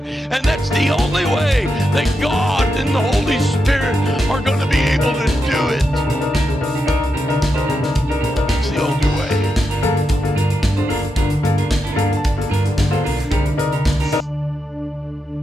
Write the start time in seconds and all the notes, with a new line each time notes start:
0.44 G1 G2 D3 D4 F4 A#4, kick, closed hi-hat
0.58 G1, closed hi-hat
0.70 G2 A#3 D4 F4 A4 A#4, closed hi-hat
0.85 D4 F4 A4 A#4, closed hi-hat
0.98 G1 G2 D3, muted clean electric guitar stroke, kick, snare
1.12 D4 F4 C5, closed hi-hat
1.24 G2 A#3 D4 F4 A4 A#4, closed hi-hat
1.38 G2 F4 A4, muted clean electric guitar stroke, closed hi-hat
1.51 G1, muted clean electric guitar stroke, kick, closed hi-hat
1.65 A#3 D4 F4 A4 A#4, closed hi-hat
1.78 G2 D3 D4 F4 A#4, closed hi-hat
1.92 A#3 F4 A4, muted clean electric guitar stroke, closed hi-hat
2.05 G1 F4 A4, muted clean electric guitar stroke, kick, snare
2.18 G2 D3, muted clean electric guitar stroke, closed hi-hat
2.30 G2 A#3 F4 A4, open hi-hat
2.47 muted clean electric guitar stroke, closed hi-hat
2.57 G1 A#3 D4 F4 A4 A#4, kick, closed hi-hat
2.73 G1, closed hi-hat
2.85 G2 D3 D4 F4 A#4, closed hi-hat
2.99 A#3 D4 F4 A4 A#4, closed hi-hat
3.13 G1, muted clean electric guitar stroke, kick, snare
3.26 A#3 D4 F4 A4 C5, closed hi-hat
3.39 G2 D3 D4 F4, closed hi-hat
3.43 A#4
3.53 G2 A#3 F4 A4, muted clean electric guitar stroke, closed hi-hat
3.65 G1, muted clean electric guitar stroke, kick, closed hi-hat
3.80 A#3 D4 F4 A4 A#4, closed hi-hat
3.92 G2 D3 D4 F4, closed hi-hat
3.96 A#4
4.06 A#3 F4 A4, muted clean electric guitar stroke, closed hi-hat
4.19 G1 D4 F4 A4 A#4, kick, snare
4.33 G2 D3, muted clean electric guitar stroke, closed hi-hat
4.46 G2 A#3 F4 A4, muted clean electric guitar stroke, open hi-hat
4.61 D4 F4 A#4, closed hi-hat
4.73 C2 C3 G3 D#4 G4 A#4, kick, closed hi-hat
4.86 C2, closed hi-hat
4.98 C3 D4 D#4 A#4, closed hi-hat
5.02 G4 A#4
5.14 D#4 G4 A#4, closed hi-hat
5.26 C2 C3 G3, muted clean electric guitar stroke, kick, snare
5.42 D#4 G4 C5, closed hi-hat
5.53 C3 D4 D#4 G4 A#4, closed hi-hat
5.67 C3 D#4 A#4, muted clean electric guitar stroke, closed hi-hat
5.80 C2, muted clean electric guitar stroke, kick, closed hi-hat
5.93 D4 D#4 G4 A#4, closed hi-hat
5.98 D#4
6.06 C3 G3 D#4 G4, closed hi-hat
6.11 A#4
6.21 D4 D#4 A#4, muted clean electric guitar stroke, closed hi-hat
6.33 C2 D#4 G4 A#4, kick, snare
6.48 C3 G3, muted clean electric guitar stroke, closed hi-hat
6.61 C3 D4 D#4 A#4, muted clean electric guitar stroke, open hi-hat
6.74 D#4 G4 A#4, closed hi-hat
6.86 C2 D4 D#4 G4 A#4, kick, closed hi-hat
7.02 C2, closed hi-hat
7.13 C3 G3 D#4 G4 A#4, closed hi-hat
7.28 D4 D#4 G4 A#4, closed hi-hat
7.40 C2, muted clean electric guitar stroke, kick, snare
7.54 D4 D#4 G4 A#4 C5, closed hi-hat
7.66 C3 G3 D#4 G4 A#4, closed hi-hat
7.80 C3 D4 D#4 A#4, muted clean electric guitar stroke, closed hi-hat
7.84 snare
7.94 C2, muted clean electric guitar stroke, kick, closed hi-hat
8.08 D4 D#4 G4 A#4, closed hi-hat
8.20 C3 G3 D#4 G4 A#4
8.24 closed hi-hat
8.34 D4 D#4 A#4, muted clean electric guitar stroke, kick, closed hi-hat
8.48 C2 D#4 G4 A#4, kick, snare
8.62 C3 G3, muted clean electric guitar stroke, closed hi-hat
8.74 C3 D4 D#4 A#4, muted clean electric guitar stroke, open hi-hat
8.88 D#4 G4 A#4, closed hi-hat
9.01 G1 G2 D3 D4 F4 A#4, kick, crash
9.15 muted clean electric guitar stroke, closed hi-hat
9.29 G2 A#3 F4 A4, muted clean electric guitar stroke, closed hi-hat
9.42 D4 F4 A4 A#4, closed hi-hat
9.56 G1, muted clean electric guitar stroke, kick, snare
9.70 D4 F4 A#4, closed hi-hat
9.81 G2 A#3 D4 F4 A4 A#4, closed hi-hat
9.97 muted clean electric guitar stroke, closed hi-hat
10.09 G1 G2 D3, muted clean electric guitar stroke, kick, closed hi-hat
10.23 A#3 F4 A4, muted clean electric guitar stroke, closed hi-hat
10.35 G2 D4 F4 A4 A#4, closed hi-hat
10.50 D4 F4 A#4, closed hi-hat
10.63 G2 F4 A4, muted clean electric guitar stroke, kick, snare
10.77 G2 D3 D4 F4 C5, closed hi-hat
10.88 F#1 A#3 D4 F4 A4 A#4, open hi-hat
11.03 muted clean electric guitar stroke, closed hi-hat
11.16 G1 G2 D3 D4 F4 A#4, kick, closed hi-hat
11.30 muted clean electric guitar stroke, closed hi-hat
11.43 G2 A#3 F4 A4, muted clean electric guitar stroke, closed hi-hat
11.57 D4 F4 A4 A#4, closed hi-hat
11.70 G1, muted clean electric guitar stroke, kick, snare
11.84 D4 F4 A#4, closed hi-hat
11.95 G2 A#3 D4 F4 A4 A#4, closed hi-hat
12.11 muted clean electric guitar stroke, closed hi-hat
12.24 G1, muted clean electric guitar stroke, kick, closed hi-hat
12.37 A#3 F4 A4, muted clean electric guitar stroke
12.41 closed hi-hat
12.50 G2 D4 F4 A#4, closed hi-hat
12.65 G2 D3, muted clean electric guitar stroke, closed hi-hat
12.77 G2 D3, muted clean electric guitar stroke, kick, snare
12.91 A#3 D4 F4 A4 C5, closed hi-hat
13.04 B1 D4 F4 A4 A#4, open hi-hat
13.19 muted clean electric guitar stroke, closed hi-hat
13.31 C2 C3 G3 D#4 G4 A#4, kick, closed hi-hat
13.45 muted clean electric guitar stroke, closed hi-hat
13.57 C3 D4 D#4 A#4, muted clean electric guitar stroke, closed hi-hat
13.72 D#4 G4 A#4, closed hi-hat
13.85 C2, muted clean electric guitar stroke, kick, snare
14.00 D#4 G4 A#4, closed hi-hat
14.12 C3 D4 D#4 G4 A#4, closed hi-hat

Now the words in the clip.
And that's the only way that God and the Holy Spirit are going to be able to do it. It's the only way.